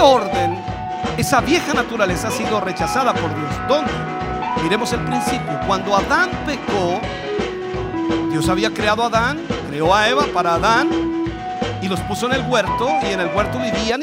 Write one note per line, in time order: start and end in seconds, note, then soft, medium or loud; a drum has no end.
0.00 0.13 B1 loud
0.00 0.17 B2 medium
0.00 0.17 D#3 medium
0.00 0.18 A3 medium
0.00 0.18 B3 medium
0.00 0.17 F#4 medium
0.00 0.17 B4 loud
0.17 0.29 A2 medium
0.17 0.32 A3 soft
0.17 0.32 B3 medium
0.17 0.32 F#4 medium
0.17 0.31 D5 medium
0.17 snare soft
0.25 snare soft
0.31 0.49 G#2 medium
0.31 0.53 D#3 medium
0.31 0.53 A3 medium
0.31 0.54 B3 medium
0.31 0.53 F#4 medium
0.31 0.51 G5 medium
0.31 kick loud
0.31 snare loud
0.31 hi-hat pedal loud
0.51 0.68 F#4 medium
0.51 1.34 A5 loud
0.51 muted upright bass stroke medium
0.51 snare soft
0.56 0.67 A3 soft
0.56 0.67 B3 soft
0.61 snare soft
0.67 0.84 F#2 medium
0.67 0.88 B2 medium
0.67 0.89 D#3 medium
0.67 0.89 A3 medium
0.67 0.89 B3 medium
0.67 0.88 F#4 medium
0.67 kick loud
0.67 snare soft
0.88 1.02 A3 medium
0.88 1.03 B3 medium
0.88 1.03 F#4 medium
0.88 muted upright bass stroke medium
0.88 snare soft
0.96 snare soft
1.02 1.20 D#2 loud
1.02 1.23 D#3 medium
1.02 1.24 A3 medium
1.02 1.23 B3 medium
1.02 1.22 F#4 medium
1.02 kick medium
1.02 snare loud
1.02 hi-hat pedal medium
1.23 1.39 A3 medium
1.23 1.38 B3 medium
1.23 1.37 F#4 medium
1.23 snare soft
1.38 1.55 E1 loud
1.38 1.57 E2 medium
1.38 1.59 E2 medium
1.38 1.57 B2 loud
1.38 1.59 B2 loud
1.38 1.60 E3 loud
1.38 1.59 G#3 loud
1.38 1.59 B3 loud
1.38 1.58 E4 medium
1.38 kick loud
1.38 snare soft
1.49 snare soft
1.59 1.72 E2 medium
1.59 1.72 B2 medium
1.59 1.73 E3 medium
1.59 1.74 G#3 medium
1.59 1.74 B3 medium
1.59 1.73 E4 medium
1.59 muted upright bass stroke medium
1.59 snare soft
1.67 snare soft
1.73 1.90 E1 medium
1.73 1.92 E2 medium
1.73 1.93 C#3 loud
1.73 1.95 E3 medium
1.73 1.95 G#3 medium
1.73 1.95 B3 medium
1.73 1.94 E4 medium
1.73 kick medium
1.73 snare loud
1.73 hi-hat pedal loud
1.94 2.06 E1 medium
1.94 2.07 E2 medium
1.94 2.08 B2 medium
1.94 2.09 E3 medium
1.94 2.09 G#3 medium
1.94 2.10 B3 medium
1.94 2.09 E4 medium
1.94 snare soft
2.02 snare soft
2.09 2.26 G#1 medium
2.09 2.28 E2 medium
2.09 2.30 E2 medium
2.09 2.28 B2 loud
2.09 2.30 B2 medium
2.09 2.29 E3 medium
2.09 2.29 G#3 loud
2.09 2.28 B3 loud
2.09 2.27 E4 loud
2.09 kick loud
2.09 snare soft
2.28 2.42 E2 medium
2.28 2.43 B2 medium
2.28 2.42 E3 soft
2.28 2.43 G#3 soft
2.28 2.43 B3 medium
2.28 2.43 E4 medium
2.28 2.43 C#5 loud
2.28 snare soft
2.37 snare soft
2.44 2.61 A#1 loud
2.44 2.63 E2 medium
2.44 2.63 C#3 loud
2.44 2.65 E3 medium
2.44 2.65 G#3 medium
2.44 2.64 B3 medium
2.44 2.64 E4 medium
2.44 2.78 F#5 loud
2.44 kick medium
2.44 snare loud
2.44 hi-hat pedal medium
2.65 2.78 E2 medium
2.65 2.78 B2 medium
2.65 2.79 E3 soft
2.65 2.80 G#3 soft
2.65 2.79 B3 medium
2.65 2.79 E4 medium
2.65 muted upright bass stroke medium
2.65 snare soft
2.79 2.96 B1 loud
2.79 2.98 B2 medium
2.79 3.01 B2 medium
2.79 3.01 D#3 medium
2.79 2.99 F#3 medium
2.79 3.01 A3 medium
2.79 3.01 B3 medium
2.79 2.99 F#4 medium
2.79 3.01 G#5 medium
2.79 kick loud
2.79 snare soft
2.91 snare soft
3.00 3.12 A2 medium
3.00 3.13 B2 medium
3.00 3.14 F#3 medium
3.00 3.15 A3 medium
3.00 3.15 B3 medium
3.00 3.15 F#4 medium
3.00 3.69 B5 loud
3.00 snare soft
3.07 snare soft
3.15 3.32 G#2 medium
3.15 3.34 B2 loud
3.15 3.36 D#3 medium
3.15 3.34 G#3 loud
3.15 3.35 A3 medium
3.15 3.35 B3 medium
3.15 3.33 F#4 medium
3.15 kick medium
3.15 snare loud
3.15 hi-hat pedal loud
3.35 3.48 B2 medium
3.35 3.49 F#3 medium
3.35 3.48 A3 medium
3.35 3.48 B3 medium
3.35 3.48 F#4 medium
3.35 snare soft
3.44 snare soft
3.48 3.67 F#2 medium
3.48 3.70 B2 medium
3.48 3.69 B2 medium
3.48 3.70 D#3 medium
3.48 3.69 F#3 medium
3.48 3.70 A3 medium
3.48 3.69 B3 loud
3.48 3.68 F#4 medium
3.48 kick loud
3.48 snare soft
3.70 3.84 B2 medium
3.70 3.84 F#3 loud
3.70 3.82 A3 medium
3.70 3.83 B3 medium
3.70 3.84 F#4 medium
3.70 muted upright bass stroke medium
3.70 snare soft
3.79 4.05 D#3 medium
3.79 snare soft
3.83 4.02 D#2 loud
3.83 4.04 B2 medium
3.83 4.04 G#3 medium
3.83 4.05 A3 medium
3.83 4.05 B3 medium
3.83 4.03 F#4 medium
3.83 kick medium
3.83 snare loud
3.83 hi-hat pedal medium
4.04 4.19 B2 medium
4.04 4.19 F#3 medium
4.04 4.19 A3 medium
4.04 4.20 B3 medium
4.04 4.20 F#4 medium
4.04 snare soft
4.19 4.38 B1 loud
4.19 4.41 B2 medium
4.19 4.39 B2 medium
4.19 4.41 D#3 medium
4.19 4.40 F#3 loud
4.19 4.42 A3 loud
4.19 4.41 B3 medium
4.19 4.40 F#4 medium
4.19 kick loud
4.19 snare soft
4.32 snare soft
4.41 4.54 B2 medium
4.41 4.55 F#3 medium
4.41 4.55 A3 soft
4.41 4.55 B3 medium
4.41 4.56 F#4 medium
4.41 5.10 B5 loud
4.41 muted upright bass stroke medium
4.41 snare soft
4.49 snare soft
4.55 4.74 B2 medium
4.55 4.77 D#3 medium
4.55 4.75 G#3 loud
4.55 4.77 A3 medium
4.55 4.76 B3 medium
4.55 4.75 F#4 medium
4.55 kick loud
4.55 snare loud
4.55 hi-hat pedal loud
4.76 4.89 B1 medium
4.76 4.89 B2 medium
4.76 4.90 F#3 medium
4.76 4.91 A3 soft
4.76 4.91 B3 soft
4.76 4.91 F#4 medium
4.76 snare soft
4.84 snare soft
4.91 5.08 D#2 medium
4.91 5.10 B2 medium
4.91 5.12 B2 medium
4.91 5.13 D#3 medium
4.91 5.10 F#3 loud
4.91 5.13 A3 loud
4.91 5.13 B3 medium
4.91 5.11 F#4 loud
4.91 kick loud
4.91 snare soft
5.12 5.24 B2 medium
5.12 5.25 F#3 medium
5.12 5.25 A3 soft
5.12 5.26 B3 medium
5.12 5.27 F#4 medium
5.12 5.26 G#5 medium
5.12 snare soft
5.20 snare soft
5.26 5.43 D#2 medium
5.26 5.45 B2 medium
5.26 5.47 D#3 medium
5.26 5.45 G#3 loud
5.26 5.48 A3 medium
5.26 5.48 B3 medium
5.26 5.47 F#4 medium
5.26 5.47 F#5 loud
5.26 kick medium
5.26 snare loud
5.26 hi-hat pedal medium
5.47 5.60 B2 medium
5.47 5.60 F#3 medium
5.47 5.63 A3 soft
5.47 5.62 B3 medium
5.47 5.62 F#4 medium
5.47 6.50 E5 loud
5.47 muted upright bass stroke medium
5.47 snare soft
5.61 5.78 E1 loud
5.61 5.80 E2 medium
5.61 5.83 E2 medium
5.61 5.80 B2 loud
5.61 5.83 B2 medium
5.61 5.83 E3 loud
5.61 5.83 G#3 medium
5.61 5.83 B3 medium
5.61 5.82 E4 loud
5.61 kick loud
5.61 snare soft
5.73 snare soft
5.82 5.95 C#2 medium
5.82 5.95 E2 medium
5.82 5.96 B2 medium
5.82 5.94 E3 soft
5.82 5.95 G#3 medium
5.82 5.96 B3 soft
5.82 5.97 E4 medium
5.82 snare soft
5.90 snare soft
5.95 6.14 C#2 medium
5.95 6.16 E2 medium
5.95 6.16 C#3 medium
5.95 6.17 E3 medium
5.95 6.17 G#3 medium
5.95 6.16 B3 medium
5.95 6.16 E4 medium
5.95 kick medium
5.95 snare loud
5.95 hi-hat pedal medium
6.17 6.30 E2 medium
6.17 6.31 B2 medium
6.17 6.31 E3 soft
6.17 6.31 G#3 medium
6.17 6.31 B3 medium
6.17 6.32 E4 medium
6.17 snare soft
6.26 snare soft
6.32 6.49 B1 medium
6.32 6.51 E2 medium
6.32 6.53 E2 medium
6.32 6.53 B2 medium
6.32 6.51 B2 loud
6.32 6.53 E3 medium
6.32 6.53 G#3 medium
6.32 6.52 B3 loud
6.32 6.51 E4 medium
6.32 kick loud
6.32 snare soft
6.52 6.65 E2 medium
6.52 6.66 B2 medium
6.52 6.65 E3 medium
6.52 6.66 G#3 medium
6.52 6.67 B3 medium
6.52 6.67 E4 medium
6.52 muted upright bass stroke medium
6.52 snare soft
6.61 snare soft
6.66 6.84 G#1 loud
6.66 6.86 E2 medium
6.66 6.86 C#3 loud
6.66 6.88 E3 medium
6.66 6.88 G#3 medium
6.66 6.88 B3 medium
6.66 6.87 E4 medium
6.66 kick medium
6.66 snare loud
6.66 hi-hat pedal medium
6.88 7.01 E2 medium
6.88 7.02 B2 medium
6.88 7.02 E3 medium
6.88 7.02 G#3 medium
6.88 7.03 B3 medium
6.88 7.03 E4 medium
6.88 muted upright bass stroke medium
6.88 snare soft
7.03 7.20 E1 loud
7.03 7.24 E2 medium
7.03 7.24 B2 medium
7.03 7.24 E3 medium
7.03 7.24 G#3 medium
7.03 7.23 B3 medium
7.03 7.23 E4 medium
7.03 7.24 C#5 loud
7.03 kick loud
7.03 snare soft
7.03 crash loud
7.23 7.38 E3 soft
7.23 7.39 G#3 soft
7.23 7.39 B3 medium
7.23 7.38 E4 medium
7.23 7.37 G#4 medium
7.23 muted upright bass stroke medium
7.23 snare soft
7.32 snare soft
7.37 7.55 E1 medium
7.37 7.60 E3 medium
7.37 7.60 G#3 medium
7.37 7.59 B3 medium
7.37 7.59 E4 medium
7.37 7.92 F#4 medium
7.37 kick medium
7.37 snare loud
7.37 hi-hat pedal medium
7.59 7.71 E1 loud
7.59 7.75 E3 soft
7.59 7.75 G#3 soft
7.59 7.74 B3 soft
7.59 7.74 E4 medium
7.59 snare soft
7.67 snare soft
7.74 7.90 G#1 medium
7.74 7.95 E2 medium
7.74 7.95 B2 medium
7.74 7.96 E3 medium
7.74 7.95 G#3 medium
7.74 7.95 B3 medium
7.74 7.94 E4 medium
7.74 kick loud
7.74 snare soft
7.94 8.09 G#3 medium
7.94 8.10 B3 medium
7.94 8.63 E4 medium
7.94 8.09 E4 medium
7.94 muted upright bass stroke medium
7.94 snare soft
7.98 8.08 E3 soft
8.02 snare soft
8.09 8.26 G#1 loud
8.09 8.30 E3 medium
8.09 8.29 G#3 medium
8.09 8.28 B3 medium
8.09 8.28 E4 medium
8.09 kick medium
8.09 snare loud
8.09 hi-hat pedal medium
8.29 8.42 E3 soft
8.29 8.43 G#3 medium
8.29 8.43 B3 medium
8.29 8.43 E4 medium
8.29 muted upright bass stroke medium
8.29 snare soft
8.43 8.61 A1 loud
8.43 8.65 A2 loud
8.43 8.65 E3 loud
8.43 8.65 A3 loud
8.43 8.64 C#4 medium
8.43 8.62 E4 loud
8.43 kick loud
8.43 snare soft
8.64 8.76 F#2 medium
8.64 8.78 A3 soft
8.64 8.78 C#4 medium
8.64 8.79 E4 medium
8.64 snare soft
8.72 snare soft
8.79 8.96 F#2 medium
8.79 9.00 E3 medium
8.79 9.01 A3 medium
8.79 9.00 C#4 medium
8.79 8.99 E4 medium
8.79 kick medium
8.79 snare loud
8.79 hi-hat pedal medium
9.00 9.14 A3 medium
9.00 9.14 C#4 medium
9.00 9.14 E4 medium
9.00 muted upright bass stroke medium
9.00 snare soft
9.14 9.31 E2 medium
9.14 9.35 A2 medium
9.14 9.36 E3 medium
9.14 9.36 A3 medium
9.14 9.36 C#4 medium
9.14 9.35 E4 loud
9.14 kick loud
9.14 snare soft
9.35 9.49 A3 medium
9.35 9.49 C#4 medium
9.35 9.50 E4 medium
9.35 muted upright bass stroke medium
9.35 snare soft
9.43 snare soft
9.49 9.67 F#1 loud
9.49 9.70 E3 medium
9.49 9.71 A3 medium
9.49 9.70 C#4 medium
9.49 9.69 E4 medium
9.49 kick medium
9.49 snare loud
9.49 hi-hat pedal medium
9.70 9.85 A3 medium
9.70 9.85 C#4 medium
9.70 9.85 E4 medium
9.70 muted upright bass stroke medium
9.70 snare soft
9.84 10.02 E1 loud
9.84 10.06 E2 medium
9.84 10.06 B2 medium
9.84 10.06 E3 medium
9.84 10.05 G#3 medium
9.84 10.05 B3 medium
9.84 10.04 E4 loud
9.84 10.05 C#5 medium
9.84 kick loud
9.84 snare soft
10.05 10.18 E3 soft
10.05 10.19 G#3 medium
10.05 10.19 B3 medium
10.05 10.20 E4 medium
10.05 10.20 G#4 loud
10.05 muted upright bass stroke medium
10.05 snare soft
10.13 snare soft
10.19 10.37 E1 loud
10.19 10.41 E3 medium
10.19 10.40 G#3 medium
10.19 10.40 B3 medium
10.19 10.38 E4 medium
10.19 10.74 F#4 medium
10.19 kick medium
10.19 snare loud
10.19 hi-hat pedal medium
10.40 10.53 E1 loud
10.40 10.54 E3 soft
10.40 10.55 G#3 soft
10.40 10.55 B3 soft
10.40 10.55 E4 medium
10.40 snare soft
10.49 snare soft
10.55 10.73 G#1 loud
10.55 10.76 E2 medium
10.55 10.76 B2 medium
10.55 10.77 E3 medium
10.55 10.76 G#3 medium
10.55 10.75 B3 medium
10.55 10.74 E4 medium
10.55 kick loud
10.55 snare soft
10.75 10.88 E3 soft
10.75 10.89 G#3 medium
10.75 10.90 B3 medium
10.75 10.90 E4 medium
10.75 11.24 E4 medium
10.75 muted upright bass stroke medium
10.75 snare soft
10.84 snare soft
10.90 11.08 B1 loud
10.90 11.11 E3 medium
10.90 11.11 G#3 medium
10.90 11.10 B3 medium
10.90 11.09 E4 medium
10.90 kick medium
10.90 snare loud
10.90 hi-hat pedal medium
11.10 11.24 E3 medium
11.10 11.25 G#3 medium
11.10 11.24 B3 medium
11.10 11.25 E4 medium
11.10 muted upright bass stroke medium
11.10 snare soft
11.24 11.43 B1 loud
11.24 11.46 B2 loud
11.24 11.46 D#3 medium
11.24 11.46 A3 loud
11.24 11.45 B3 loud
11.24 11.44 F#4 loud
11.24 kick loud
11.24 snare soft
11.37 snare soft
11.45 11.57 A2 medium
11.45 11.60 A3 medium
11.45 11.61 B3 medium
11.45 11.60 F#4 medium
11.45 snare soft
11.55 snare soft
11.61 11.78 G#2 medium
11.61 11.82 D#3 medium
11.61 11.82 A3 medium
11.61 11.83 B3 medium
11.61 11.81 F#4 medium
11.61 kick medium
11.61 snare loud
11.61 hi-hat pedal medium
11.81 11.96 A3 soft
11.81 11.96 B3 medium
11.81 11.96 F#4 medium
11.81 muted upright bass stroke medium
11.81 snare soft
11.90 snare soft
11.96 12.13 F#2 medium
11.96 12.17 B2 medium
11.96 12.17 D#3 medium
11.96 12.18 A3 medium
11.96 12.17 B3 medium
11.96 12.15 F#4 loud
11.96 kick loud
11.96 snare soft
12.16 12.29 A3 medium
12.16 12.30 B3 medium
12.16 12.31 F#4 medium
12.16 muted upright bass stroke medium
12.16 snare soft
12.25 snare soft
12.30 12.48 D#2 loud
12.30 12.52 D#3 medium
12.30 12.52 A3 medium
12.30 12.51 B3 medium
12.30 12.50 F#4 medium
12.30 kick medium
12.30 snare loud
12.30 hi-hat pedal medium
12.52 12.66 A3 soft
12.52 12.65 B3 soft
12.52 12.66 F#4 medium
12.52 12.66 A5 medium
12.52 muted upright bass stroke medium
12.52 snare soft
12.65 12.84 E1 loud
12.65 12.87 E2 medium
12.65 12.85 E2 medium
12.65 12.87 B2 medium
12.65 12.85 B2 loud
12.65 12.87 E3 medium
12.65 12.86 G#3 medium
12.65 12.86 B3 loud
12.65 12.85 E4 medium
12.65 12.87 B5 medium
12.65 kick loud
12.65 snare soft
12.87 13.00 E2 medium
12.87 13.00 B2 medium
12.87 13.00 E3 soft
12.87 13.01 G#3 soft
12.87 13.01 B3 medium
12.87 13.01 E4 medium
12.87 13.01 G5 loud
12.87 snare soft
12.95 snare soft
13.01 13.19 E1 loud
13.01 13.20 E2 medium
13.01 13.20 C#3 medium
13.01 13.22 E3 medium
13.01 13.21 G#3 medium
13.01 13.21 B3 medium
13.01 13.20 E4 medium
13.01 13.22 E5 medium
13.01 kick medium
13.01 snare loud
13.01 hi-hat pedal medium
13.21 13.34 E1 medium
13.21 13.35 E2 medium
13.21 13.35 B2 medium
13.21 13.36 E3 soft
13.21 13.36 G#3 medium
13.21 13.36 B3 medium
13.21 13.36 E4 medium
13.21 13.37 D5 medium
13.21 snare soft
13.31 snare soft
13.35 13.54 G#1 medium
13.35 13.57 E2 medium
13.35 13.55 E2 medium
13.35 13.57 B2 medium
13.35 13.56 B2 medium
13.35 13.58 E3 medium
13.35 13.57 G#3 medium
13.35 13.56 B3 medium
13.35 13.56 E4 medium
13.35 13.57 E5 medium
13.35 kick loud
13.35 snare soft
13.57 13.70 E2 medium
13.57 13.70 B2 medium
13.57 13.69 E3 soft
13.57 13.70 G#3 medium
13.57 13.71 B3 medium
13.57 13.72 E4 medium
13.57 13.91 E5 loud
13.57 muted upright bass stroke medium
13.57 snare soft
13.66 snare soft
13.70 13.89 C#2 medium
13.70 13.91 E2 medium
13.70 13.91 C#3 loud
13.70 13.91 E3 medium
13.70 13.91 G#3 medium
13.70 13.91 B3 medium
13.70 13.90 E4 medium
13.70 kick medium
13.70 snare loud
13.70 hi-hat pedal medium